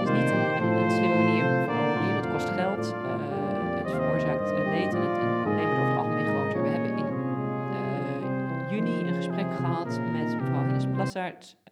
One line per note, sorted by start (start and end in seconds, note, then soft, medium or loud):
0.06 0.31 C3 medium
0.06 0.59 D#3 medium
0.06 0.18 F4 medium
0.06 0.59 C5 medium
0.32 0.44 A#2 medium
0.32 0.59 G4 medium
0.59 1.12 A2 medium
0.59 1.39 F3 loud
0.59 0.86 A4 medium
0.59 1.66 C5 medium
0.87 1.12 C5 medium
1.13 1.42 A2 medium
1.13 1.66 A4 medium
1.40 1.67 C3 medium
1.40 1.67 F3 medium
1.67 1.94 A#2 medium
1.67 2.21 D3 medium
1.67 1.95 A#4 medium
1.67 2.21 D5 medium
1.95 2.21 A2 medium
1.95 2.08 F4 medium
2.22 2.48 F2 medium
2.22 2.87 F3 medium
2.22 2.73 A4 medium
2.22 2.73 F5 medium
2.49 2.62 G2 medium
2.77 2.89 A2 medium
2.77 3.33 F4 medium
2.77 3.15 D5 medium
3.04 3.33 A2 soft
3.04 3.16 C3 medium
3.31 3.59 G2 medium
3.31 3.84 A#2 medium
3.31 3.85 G4 medium
3.31 3.84 D5 medium
3.59 3.85 F2 medium
3.84 4.38 D#2 medium
3.84 4.38 C3 medium
3.84 4.64 C5 medium
3.84 3.94 D#5 medium
3.93 4.00 F5 medium
3.99 4.39 D#5 medium
4.38 4.64 G2 medium
4.38 4.91 D#3 medium
4.38 4.92 D#5 medium
4.65 4.91 G2 medium
4.65 4.92 G4 medium
4.92 5.04 A2 medium
4.92 5.44 F3 medium
4.92 5.45 F4 medium
4.92 5.45 D5 medium
5.18 5.45 A#2 medium
5.46 5.58 G#2 medium
5.46 5.98 D#3 medium
5.46 6.25 G#4 medium
5.46 5.99 D#5 medium
5.72 5.99 C3 medium
5.99 6.28 A#2 medium
5.99 6.53 D#3 medium
5.99 6.53 D#5 medium
6.27 6.54 G#2 medium
6.27 6.54 D#4 medium
6.54 7.09 A#2 medium
6.54 6.66 F3 medium
6.54 7.09 C#4 medium
6.54 7.09 C#5 medium
6.81 7.08 G3 medium
7.09 8.20 C3 medium
7.09 7.37 C4 medium
7.09 8.19 F4 medium
7.09 8.20 G#4 medium
7.37 7.65 G#3 medium
7.66 7.95 G3 medium
7.94 8.22 F3 medium
8.21 8.76 C3 medium
8.21 8.48 G3 medium
8.21 8.76 C4 medium
8.21 8.76 C5 medium
8.48 8.61 E3 medium
8.76 9.05 D#3 medium
8.76 9.55 F3 medium
8.76 9.32 C5 medium
9.04 9.32 C#3 medium
9.30 9.61 C3 medium
9.30 9.85 G#4 medium
9.58 9.71 C3 medium
9.58 9.86 F3 medium
9.85 10.39 A#2 medium
9.85 10.13 C#3 medium
9.85 10.41 A#4 medium
10.14 10.40 D#3 medium
10.40 11.10 C3 medium
10.40 10.69 E3 medium
10.40 10.78 G4 medium
10.67 10.94 G3 medium
10.94 11.10 E3 medium
10.94 11.10 C5 medium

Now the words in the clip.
is niet een, een, een slimme manier van opereren. Het kost geld, uh, het veroorzaakt eh, leed en het, een probleem wordt over het algemeen groter. We hebben in uh, juni een gesprek gehad met mevrouw Hennis Plassard,